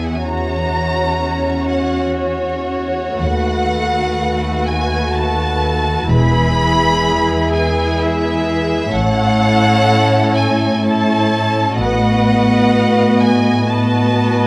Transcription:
0, 0, Header, 1, 6, 480
1, 0, Start_track
1, 0, Tempo, 967742
1, 118, Time_signature, 3, 2, 24, 8
1, 1078, Tempo, 1039861
1, 1558, Tempo, 964630
1, 2038, Tempo, 952381
1, 7224, End_track
2, 0, Start_track
2, 0, Title_t, "Violin section"
2, 0, Program_c, 0, 48
2, 27, Note_on_c, 0, 78, 44
2, 72, Note_on_c, 0, 80, 49
2, 73, Note_off_c, 0, 78, 0
2, 117, Note_off_c, 0, 80, 0
2, 124, Note_on_c, 0, 82, 61
2, 833, Note_on_c, 0, 78, 51
2, 838, Note_off_c, 0, 82, 0
2, 1072, Note_off_c, 0, 78, 0
2, 1077, Note_on_c, 0, 73, 58
2, 1548, Note_off_c, 0, 73, 0
2, 1555, Note_on_c, 0, 78, 72
2, 2274, Note_off_c, 0, 78, 0
2, 2279, Note_on_c, 0, 80, 66
2, 2518, Note_off_c, 0, 80, 0
2, 2523, Note_on_c, 0, 81, 66
2, 3007, Note_off_c, 0, 81, 0
2, 3009, Note_on_c, 0, 83, 85
2, 3727, Note_on_c, 0, 80, 68
2, 3731, Note_off_c, 0, 83, 0
2, 3961, Note_off_c, 0, 80, 0
2, 3968, Note_on_c, 0, 76, 74
2, 4437, Note_on_c, 0, 78, 96
2, 4439, Note_off_c, 0, 76, 0
2, 5149, Note_off_c, 0, 78, 0
2, 5151, Note_on_c, 0, 80, 66
2, 5389, Note_off_c, 0, 80, 0
2, 5390, Note_on_c, 0, 81, 75
2, 5866, Note_on_c, 0, 78, 79
2, 5871, Note_off_c, 0, 81, 0
2, 6573, Note_off_c, 0, 78, 0
2, 6585, Note_on_c, 0, 80, 63
2, 6825, Note_on_c, 0, 81, 61
2, 6828, Note_off_c, 0, 80, 0
2, 7224, Note_off_c, 0, 81, 0
2, 7224, End_track
3, 0, Start_track
3, 0, Title_t, "Violin section"
3, 0, Program_c, 1, 48
3, 0, Note_on_c, 1, 68, 40
3, 0, Note_on_c, 1, 76, 39
3, 94, Note_off_c, 1, 68, 0
3, 96, Note_off_c, 1, 76, 0
3, 115, Note_on_c, 1, 66, 41
3, 118, Note_on_c, 1, 73, 42
3, 1539, Note_off_c, 1, 73, 0
3, 1557, Note_on_c, 1, 71, 47
3, 2982, Note_off_c, 1, 66, 0
3, 3009, Note_on_c, 1, 68, 52
3, 4417, Note_off_c, 1, 71, 0
3, 4420, Note_off_c, 1, 68, 0
3, 4436, Note_on_c, 1, 69, 61
3, 4439, Note_on_c, 1, 73, 57
3, 5367, Note_off_c, 1, 69, 0
3, 5368, Note_off_c, 1, 73, 0
3, 5387, Note_on_c, 1, 69, 56
3, 5387, Note_on_c, 1, 73, 53
3, 5859, Note_off_c, 1, 73, 0
3, 5860, Note_off_c, 1, 69, 0
3, 5869, Note_on_c, 1, 71, 55
3, 5869, Note_on_c, 1, 75, 54
3, 6810, Note_off_c, 1, 75, 0
3, 6824, Note_off_c, 1, 71, 0
3, 6828, Note_on_c, 1, 75, 48
3, 6830, Note_on_c, 1, 71, 46
3, 7224, Note_off_c, 1, 71, 0
3, 7224, Note_off_c, 1, 75, 0
3, 7224, End_track
4, 0, Start_track
4, 0, Title_t, "Viola section"
4, 0, Program_c, 2, 48
4, 0, Note_on_c, 2, 59, 38
4, 0, Note_on_c, 2, 64, 38
4, 96, Note_off_c, 2, 64, 0
4, 97, Note_off_c, 2, 59, 0
4, 116, Note_on_c, 2, 66, 36
4, 117, Note_on_c, 2, 61, 40
4, 1554, Note_on_c, 2, 57, 41
4, 1557, Note_off_c, 2, 61, 0
4, 2981, Note_off_c, 2, 57, 0
4, 2983, Note_off_c, 2, 66, 0
4, 3002, Note_on_c, 2, 56, 52
4, 3006, Note_on_c, 2, 64, 56
4, 4416, Note_off_c, 2, 56, 0
4, 4419, Note_off_c, 2, 64, 0
4, 4439, Note_on_c, 2, 61, 51
4, 4441, Note_on_c, 2, 64, 54
4, 5368, Note_off_c, 2, 61, 0
4, 5369, Note_off_c, 2, 64, 0
4, 5378, Note_on_c, 2, 64, 49
4, 5382, Note_on_c, 2, 61, 51
4, 5855, Note_off_c, 2, 64, 0
4, 5857, Note_off_c, 2, 61, 0
4, 5862, Note_on_c, 2, 66, 50
4, 5864, Note_on_c, 2, 59, 56
4, 6807, Note_off_c, 2, 66, 0
4, 6821, Note_off_c, 2, 59, 0
4, 6827, Note_on_c, 2, 59, 48
4, 6827, Note_on_c, 2, 66, 46
4, 7224, Note_off_c, 2, 59, 0
4, 7224, Note_off_c, 2, 66, 0
4, 7224, End_track
5, 0, Start_track
5, 0, Title_t, "Cello section"
5, 0, Program_c, 3, 48
5, 0, Note_on_c, 3, 40, 38
5, 1539, Note_off_c, 3, 40, 0
5, 1555, Note_on_c, 3, 39, 53
5, 2982, Note_off_c, 3, 39, 0
5, 3002, Note_on_c, 3, 40, 55
5, 4417, Note_off_c, 3, 40, 0
5, 4436, Note_on_c, 3, 45, 58
5, 5848, Note_off_c, 3, 45, 0
5, 5862, Note_on_c, 3, 45, 54
5, 7224, Note_off_c, 3, 45, 0
5, 7224, End_track
6, 0, Start_track
6, 0, Title_t, "Double bass section"
6, 0, Program_c, 4, 48
6, 1556, Note_on_c, 4, 39, 45
6, 2017, Note_off_c, 4, 39, 0
6, 3003, Note_on_c, 4, 28, 54
6, 3466, Note_off_c, 4, 28, 0
6, 4437, Note_on_c, 4, 33, 48
6, 4892, Note_off_c, 4, 33, 0
6, 5870, Note_on_c, 4, 33, 48
6, 6329, Note_off_c, 4, 33, 0
6, 7224, End_track
0, 0, End_of_file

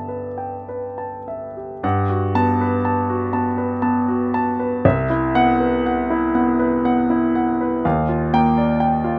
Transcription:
0, 0, Header, 1, 2, 480
1, 0, Start_track
1, 0, Key_signature, 1, "major"
1, 0, Tempo, 1167315
1, 754, Time_signature, 3, 2, 24, 8
1, 754, Tempo, 1001669
1, 3634, Tempo, 956938
1, 4305, End_track
2, 0, Start_track
2, 0, Title_t, "Grand piano"
2, 0, Program_c, 0, 0
2, 0, Control_c, 0, 64, 127
2, 0, Note_on_c, 0, 43, 47
2, 0, Note_on_c, 0, 50, 38
2, 0, Note_on_c, 0, 59, 42
2, 0, Note_on_c, 0, 67, 40
2, 0, Note_on_c, 0, 76, 44
2, 0, Note_on_c, 0, 81, 58
2, 35, Note_on_c, 0, 71, 42
2, 107, Note_off_c, 0, 81, 0
2, 155, Note_on_c, 0, 79, 43
2, 230, Note_off_c, 0, 71, 0
2, 282, Note_on_c, 0, 71, 44
2, 352, Note_off_c, 0, 79, 0
2, 402, Note_on_c, 0, 81, 44
2, 477, Note_off_c, 0, 71, 0
2, 526, Note_off_c, 0, 76, 0
2, 526, Note_on_c, 0, 76, 41
2, 598, Note_off_c, 0, 81, 0
2, 644, Note_off_c, 0, 67, 0
2, 644, Note_on_c, 0, 67, 37
2, 711, Note_off_c, 0, 76, 0
2, 736, Note_off_c, 0, 43, 0
2, 754, Note_off_c, 0, 67, 0
2, 754, Note_on_c, 0, 43, 75
2, 756, Note_on_c, 0, 78, 69
2, 761, Control_c, 0, 64, 0
2, 763, Note_off_c, 0, 59, 0
2, 764, Note_off_c, 0, 50, 0
2, 846, Control_c, 0, 64, 127
2, 880, Note_on_c, 0, 66, 59
2, 951, Note_off_c, 0, 78, 0
2, 1002, Note_on_c, 0, 59, 59
2, 1003, Note_on_c, 0, 81, 83
2, 1073, Note_off_c, 0, 66, 0
2, 1126, Note_on_c, 0, 71, 63
2, 1193, Note_off_c, 0, 59, 0
2, 1193, Note_off_c, 0, 81, 0
2, 1241, Note_on_c, 0, 81, 66
2, 1312, Note_off_c, 0, 71, 0
2, 1359, Note_on_c, 0, 66, 62
2, 1426, Note_off_c, 0, 81, 0
2, 1471, Note_on_c, 0, 81, 60
2, 1472, Note_on_c, 0, 59, 51
2, 1543, Note_off_c, 0, 66, 0
2, 1590, Note_on_c, 0, 71, 56
2, 1659, Note_off_c, 0, 59, 0
2, 1659, Note_off_c, 0, 81, 0
2, 1707, Note_on_c, 0, 59, 57
2, 1707, Note_on_c, 0, 81, 66
2, 1780, Note_off_c, 0, 71, 0
2, 1832, Note_on_c, 0, 66, 58
2, 1901, Note_off_c, 0, 59, 0
2, 1901, Note_off_c, 0, 81, 0
2, 1956, Note_on_c, 0, 81, 71
2, 2027, Note_off_c, 0, 66, 0
2, 2077, Note_on_c, 0, 71, 60
2, 2150, Note_off_c, 0, 81, 0
2, 2178, Note_off_c, 0, 43, 0
2, 2198, Note_off_c, 0, 71, 0
2, 2200, Note_on_c, 0, 36, 77
2, 2200, Note_on_c, 0, 76, 69
2, 2204, Control_c, 0, 64, 0
2, 2297, Control_c, 0, 64, 127
2, 2319, Note_on_c, 0, 64, 57
2, 2393, Note_off_c, 0, 76, 0
2, 2440, Note_on_c, 0, 59, 59
2, 2440, Note_on_c, 0, 78, 92
2, 2511, Note_off_c, 0, 64, 0
2, 2560, Note_on_c, 0, 71, 57
2, 2631, Note_off_c, 0, 59, 0
2, 2631, Note_off_c, 0, 78, 0
2, 2685, Note_on_c, 0, 78, 66
2, 2750, Note_off_c, 0, 71, 0
2, 2800, Note_on_c, 0, 64, 63
2, 2871, Note_off_c, 0, 78, 0
2, 2917, Note_on_c, 0, 59, 57
2, 2917, Note_on_c, 0, 78, 61
2, 2988, Note_off_c, 0, 64, 0
2, 3036, Note_on_c, 0, 71, 62
2, 3107, Note_off_c, 0, 59, 0
2, 3107, Note_off_c, 0, 78, 0
2, 3157, Note_on_c, 0, 59, 57
2, 3159, Note_on_c, 0, 78, 70
2, 3227, Note_off_c, 0, 71, 0
2, 3277, Note_on_c, 0, 64, 59
2, 3348, Note_off_c, 0, 59, 0
2, 3349, Note_off_c, 0, 78, 0
2, 3399, Note_on_c, 0, 78, 63
2, 3467, Note_off_c, 0, 64, 0
2, 3521, Note_on_c, 0, 71, 55
2, 3587, Note_off_c, 0, 78, 0
2, 3614, Note_off_c, 0, 36, 0
2, 3636, Note_off_c, 0, 71, 0
2, 3637, Note_on_c, 0, 39, 76
2, 3637, Note_on_c, 0, 77, 64
2, 3641, Control_c, 0, 64, 0
2, 3731, Control_c, 0, 64, 127
2, 3757, Note_on_c, 0, 65, 61
2, 3829, Note_off_c, 0, 77, 0
2, 3881, Note_on_c, 0, 58, 62
2, 3882, Note_on_c, 0, 79, 88
2, 3949, Note_off_c, 0, 65, 0
2, 4002, Note_on_c, 0, 74, 63
2, 4069, Note_off_c, 0, 58, 0
2, 4070, Note_off_c, 0, 79, 0
2, 4114, Note_on_c, 0, 79, 73
2, 4189, Note_off_c, 0, 74, 0
2, 4235, Note_on_c, 0, 65, 63
2, 4304, Note_off_c, 0, 79, 0
2, 4305, Note_off_c, 0, 39, 0
2, 4305, Note_off_c, 0, 65, 0
2, 4305, End_track
0, 0, End_of_file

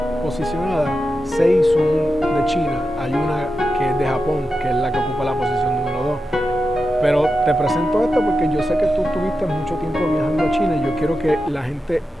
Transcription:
0, 0, Header, 1, 2, 480
1, 0, Start_track
1, 0, Key_signature, 6, "major"
1, 0, Tempo, 909091
1, 456, Time_signature, 6, 3, 24, 8
1, 3816, Tempo, 898204
1, 6089, End_track
2, 0, Start_track
2, 0, Title_t, "Harp"
2, 0, Program_c, 0, 46
2, 0, Note_on_c, 0, 59, 71
2, 0, Note_on_c, 0, 61, 66
2, 0, Note_on_c, 0, 63, 78
2, 0, Note_on_c, 0, 66, 69
2, 0, Note_on_c, 0, 68, 73
2, 0, Note_on_c, 0, 71, 56
2, 0, Note_on_c, 0, 75, 79
2, 79, Note_off_c, 0, 66, 0
2, 217, Note_off_c, 0, 68, 0
2, 219, Note_on_c, 0, 68, 68
2, 451, Note_off_c, 0, 63, 0
2, 452, Note_off_c, 0, 61, 0
2, 454, Note_on_c, 0, 61, 81
2, 678, Note_off_c, 0, 75, 0
2, 696, Note_on_c, 0, 70, 70
2, 728, Note_off_c, 0, 59, 0
2, 728, Note_off_c, 0, 71, 0
2, 931, Note_on_c, 0, 73, 61
2, 942, Note_on_c, 0, 63, 65
2, 1171, Note_on_c, 0, 77, 74
2, 1177, Note_on_c, 0, 65, 88
2, 1407, Note_off_c, 0, 73, 0
2, 1409, Note_on_c, 0, 73, 59
2, 1419, Note_off_c, 0, 68, 0
2, 1648, Note_off_c, 0, 65, 0
2, 1650, Note_on_c, 0, 65, 70
2, 1657, Note_on_c, 0, 68, 64
2, 1816, Note_off_c, 0, 70, 0
2, 1892, Note_on_c, 0, 66, 86
2, 1898, Note_off_c, 0, 68, 0
2, 1900, Note_on_c, 0, 68, 80
2, 1924, Note_off_c, 0, 65, 0
2, 1924, Note_off_c, 0, 77, 0
2, 1984, Note_off_c, 0, 61, 0
2, 2141, Note_off_c, 0, 73, 0
2, 2143, Note_on_c, 0, 73, 63
2, 2370, Note_off_c, 0, 63, 0
2, 2381, Note_on_c, 0, 78, 59
2, 2605, Note_off_c, 0, 68, 0
2, 2607, Note_on_c, 0, 68, 94
2, 2619, Note_on_c, 0, 80, 73
2, 2859, Note_off_c, 0, 78, 0
2, 2861, Note_on_c, 0, 78, 58
2, 3093, Note_off_c, 0, 73, 0
2, 3095, Note_on_c, 0, 73, 68
2, 3179, Note_off_c, 0, 66, 0
2, 3341, Note_on_c, 0, 66, 90
2, 3342, Note_on_c, 0, 71, 82
2, 3411, Note_off_c, 0, 80, 0
2, 3570, Note_on_c, 0, 75, 62
2, 3710, Note_off_c, 0, 78, 0
2, 3808, Note_off_c, 0, 68, 0
2, 3822, Note_on_c, 0, 78, 67
2, 4051, Note_on_c, 0, 83, 74
2, 4065, Note_on_c, 0, 63, 77
2, 4108, Note_off_c, 0, 73, 0
2, 4294, Note_off_c, 0, 78, 0
2, 4296, Note_on_c, 0, 78, 59
2, 4431, Note_off_c, 0, 71, 0
2, 4535, Note_off_c, 0, 75, 0
2, 4543, Note_on_c, 0, 75, 72
2, 4638, Note_off_c, 0, 66, 0
2, 4776, Note_off_c, 0, 83, 0
2, 4788, Note_on_c, 0, 61, 80
2, 5026, Note_on_c, 0, 68, 69
2, 5155, Note_off_c, 0, 78, 0
2, 5264, Note_off_c, 0, 63, 0
2, 5266, Note_on_c, 0, 63, 78
2, 5271, Note_on_c, 0, 73, 65
2, 5496, Note_off_c, 0, 75, 0
2, 5502, Note_on_c, 0, 65, 70
2, 5504, Note_on_c, 0, 77, 73
2, 5742, Note_off_c, 0, 73, 0
2, 5744, Note_on_c, 0, 73, 58
2, 5981, Note_off_c, 0, 68, 0
2, 5983, Note_on_c, 0, 68, 68
2, 6089, Note_off_c, 0, 61, 0
2, 6089, Note_off_c, 0, 63, 0
2, 6089, Note_off_c, 0, 65, 0
2, 6089, Note_off_c, 0, 68, 0
2, 6089, Note_off_c, 0, 73, 0
2, 6089, Note_off_c, 0, 77, 0
2, 6089, End_track
0, 0, End_of_file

